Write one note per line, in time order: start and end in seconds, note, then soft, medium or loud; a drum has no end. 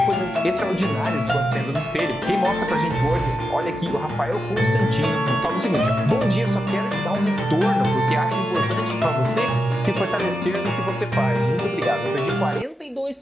0.00 0.11 A2 medium
0.00 0.11 C#4 soft
0.00 0.11 E4 medium
0.00 0.10 G5 medium
0.00 darbuka tek soft
0.10 0.49 A3 soft
0.10 0.49 C#4 soft
0.10 0.33 D4 medium
0.10 0.50 E4 soft
0.10 0.34 F5 medium
0.10 darbuka tek medium
0.34 0.81 E2 medium
0.34 0.56 C#4 medium
0.34 0.57 E5 loud
0.34 darbuka tek medium
0.57 0.96 A3 soft
0.57 0.80 A#3 medium
0.57 0.96 C#4 soft
0.57 0.96 E4 medium
0.57 0.81 D5 medium
0.57 darbuka tek medium
0.81 1.27 A2 medium
0.81 1.04 A3 medium
0.81 1.04 C#5 medium
0.81 darbuka tek medium
1.04 1.23 A3 medium
1.04 1.24 C#4 soft
1.04 1.27 C#4 medium
1.04 1.24 E4 soft
1.04 1.28 E5 medium
1.04 darbuka tek medium
1.27 1.74 F2 medium
1.27 1.50 C4 medium
1.27 1.51 F5 loud
1.27 darbuka dum loud
1.51 1.74 A3 soft
1.51 1.74 A#3 medium
1.51 1.74 D#4 soft
1.51 1.75 F4 medium
1.51 1.74 D5 medium
1.51 darbuka tek medium
1.64 darbuka tek soft
1.75 2.13 A3 soft
1.75 1.97 C#4 medium
1.75 2.13 D#4 soft
1.75 2.14 F4 medium
1.75 1.98 E5 medium
1.75 darbuka tek medium
1.99 2.45 C3 medium
1.99 2.21 A3 medium
1.99 2.21 D5 loud
1.99 darbuka tek medium
2.22 2.44 E3 medium
2.22 2.60 A3 medium
2.22 2.60 D#4 soft
2.22 2.60 F4 medium
2.22 2.44 G4 medium
2.22 darbuka tek medium
2.45 2.92 F2 medium
2.45 2.68 F3 medium
2.45 2.67 A4 medium
2.45 darbuka tek medium
2.68 2.92 G3 medium
2.68 2.88 A3 soft
2.68 2.89 D#4 soft
2.68 2.89 F4 soft
2.68 2.90 A#4 medium
2.68 darbuka tek medium
2.90 3.38 A#2 medium
2.90 4.06 F3 medium
2.90 4.05 A4 medium
2.90 darbuka dum loud
3.04 darbuka tek soft
3.15 3.39 A#3 soft
3.15 3.39 D4 soft
3.15 3.39 F4 soft
3.15 darbuka tek medium
3.39 3.77 A#3 soft
3.39 3.78 D4 soft
3.39 3.77 F4 medium
3.39 darbuka tek medium
3.51 darbuka tek soft
3.62 4.08 F2 medium
3.62 darbuka tek medium
3.74 darbuka tek soft
3.86 4.24 A#3 soft
3.86 4.24 D4 soft
3.86 4.24 F4 medium
3.86 darbuka tek medium
4.09 4.55 A#2 medium
4.09 darbuka tek medium
4.21 darbuka tek soft
4.32 4.52 A#3 soft
4.32 4.52 D4 soft
4.32 4.53 F4 medium
4.32 darbuka tek medium
4.44 darbuka tek soft
4.56 5.03 A2 medium
4.56 5.01 E3 medium
4.56 5.00 A4 medium
4.56 darbuka dum loud
4.68 darbuka tek soft
4.79 5.02 A3 soft
4.79 5.03 C#4 soft
4.79 5.03 E4 soft
4.79 darbuka tek medium
5.02 5.25 A3 medium
5.02 5.41 A3 soft
5.02 5.41 C#4 soft
5.02 5.42 E4 medium
5.02 5.25 C#5 medium
5.02 darbuka tek medium
5.26 5.73 E2 medium
5.26 5.59 A3 medium
5.26 5.63 C#5 medium
5.26 darbuka tek medium
5.39 darbuka tek soft
5.49 5.88 A3 medium
5.49 5.88 C#4 soft
5.49 5.88 E4 medium
5.49 darbuka tek medium
5.62 5.72 A#3 medium
5.62 5.74 D5 medium
5.62 darbuka tek soft
5.73 6.20 A2 medium
5.73 6.06 C#4 medium
5.73 6.07 E5 medium
5.73 darbuka tek medium
5.73 darbuka dum medium
5.97 6.16 A3 soft
5.97 6.16 C#4 soft
5.97 6.16 E4 medium
5.97 darbuka tek medium
6.09 6.20 A3 medium
6.09 6.21 C#5 medium
6.09 darbuka tek soft
6.21 6.67 G2 medium
6.21 6.64 A#3 medium
6.21 6.67 D5 medium
6.21 darbuka dum loud
6.33 darbuka tek soft
6.45 6.67 G3 soft
6.45 6.68 A#3 soft
6.45 6.68 D4 medium
6.45 darbuka tek medium
6.67 7.05 G3 medium
6.67 6.90 A3 medium
6.67 7.06 A#3 soft
6.67 7.06 D4 soft
6.67 6.91 C#5 medium
6.67 darbuka tek medium
6.91 7.37 D3 medium
6.91 7.24 A#3 medium
6.91 7.24 D5 medium
6.91 darbuka tek medium
7.03 darbuka tek soft
7.15 7.52 G3 medium
7.15 7.52 A#3 soft
7.15 7.53 D4 medium
7.15 darbuka tek medium
7.26 7.37 G3 medium
7.26 7.37 A#4 medium
7.26 darbuka tek soft
7.38 7.83 G2 medium
7.38 7.60 D3 medium
7.38 7.62 A4 medium
7.38 darbuka tek medium
7.38 darbuka dum medium
7.61 7.83 E3 medium
7.61 7.80 G3 soft
7.61 7.80 A#3 soft
7.61 7.81 D4 medium
7.61 7.83 G4 medium
7.61 darbuka tek medium
7.73 darbuka tek soft
7.84 8.30 D3 medium
7.84 8.28 F3 medium
7.84 8.28 A4 medium
7.84 darbuka dum loud
7.97 darbuka tek soft
8.07 8.30 A3 soft
8.07 8.30 D4 soft
8.07 8.30 F4 soft
8.07 darbuka tek medium
8.31 8.69 A3 medium
8.31 8.53 A3 medium
8.31 8.68 D4 soft
8.31 8.69 F4 soft
8.31 8.54 C#5 medium
8.54 9.00 A2 medium
8.54 8.62 A3 medium
8.54 8.62 C#5 medium
8.54 darbuka tek medium
8.62 8.69 G3 medium
8.62 8.69 A#4 medium
8.62 darbuka tek soft
8.69 8.89 A3 medium
8.69 8.90 C#5 medium
8.77 9.15 A3 soft
8.77 9.15 D4 soft
8.77 9.15 F4 medium
8.77 darbuka tek medium
8.90 9.01 A#3 medium
8.90 9.01 D5 medium
8.90 darbuka tek soft
9.01 9.47 D3 medium
9.01 9.34 A3 medium
9.01 9.34 E5 medium
9.01 darbuka tek medium
9.01 darbuka dum medium
9.24 9.43 A3 medium
9.24 9.44 D4 soft
9.24 9.44 F4 medium
9.24 darbuka tek medium
9.37 9.80 A#3 medium
9.37 9.80 C#5 medium
9.37 darbuka tek soft
9.48 9.94 A#2 medium
9.48 darbuka dum loud
9.70 9.93 A#3 soft
9.70 9.93 D4 soft
9.70 9.94 F4 soft
9.70 darbuka tek medium
9.83 9.95 A#3 medium
9.83 9.95 D5 medium
9.83 darbuka tek soft
9.94 10.18 A3 medium
9.94 10.32 A#3 soft
9.94 10.32 D4 soft
9.94 10.32 F4 medium
9.94 10.19 C#5 medium
10.06 darbuka tek soft
10.18 10.64 F2 medium
10.18 10.52 A#3 medium
10.18 10.53 D5 loud
10.18 darbuka tek medium
10.30 darbuka tek soft
10.41 10.79 A#3 soft
10.41 10.79 D4 medium
10.41 10.79 F4 medium
10.55 10.64 A#3 medium
10.55 10.65 D5 medium
10.65 11.10 A#2 medium
10.65 10.98 A#3 medium
10.65 10.98 C#5 medium
10.65 darbuka tek medium
10.88 11.07 A#3 soft
10.88 11.07 D4 soft
10.88 11.07 F4 soft
10.88 darbuka tek medium
11.01 darbuka tek soft
11.12 11.57 G2 medium
11.12 11.56 G3 medium
11.12 11.56 A#4 medium
11.12 darbuka dum loud
11.24 darbuka tek soft
11.35 11.58 A#3 soft
11.35 11.58 D4 soft
11.35 11.59 G4 medium
11.35 darbuka tek medium
11.59 11.96 A#3 soft
11.59 11.81 A#3 medium
11.59 11.96 D4 soft
11.59 11.97 G4 medium
11.59 11.81 D5 medium
11.59 darbuka tek medium
11.82 12.27 D3 medium
11.82 12.15 A#3 medium
11.82 12.17 D5 loud
11.82 darbuka tek medium
11.94 darbuka tek soft
12.04 12.42 A#3 soft
12.04 12.43 D4 soft
12.04 12.43 G4 medium
12.04 darbuka tek medium
12.17 12.28 C#4 medium
12.17 12.29 E5 medium
12.17 darbuka tek soft
12.28 12.62 G2 medium
12.28 12.62 D4 medium
12.28 12.62 F5 loud
12.28 darbuka tek medium
12.28 darbuka dum medium
12.51 12.62 A#3 soft
12.51 12.62 D4 soft
12.51 12.62 G4 medium
12.51 darbuka tek medium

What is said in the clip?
coisas extraordinárias acontecendo no espelho. Quem mostra pra gente hoje, olha aqui, o Rafael Constantino falou o seguinte: ó, Bom dia, só quero te dar um retorno porque acho acho importante para você se fortalecer no que você faz. Muito obrigado. Eu perdi 42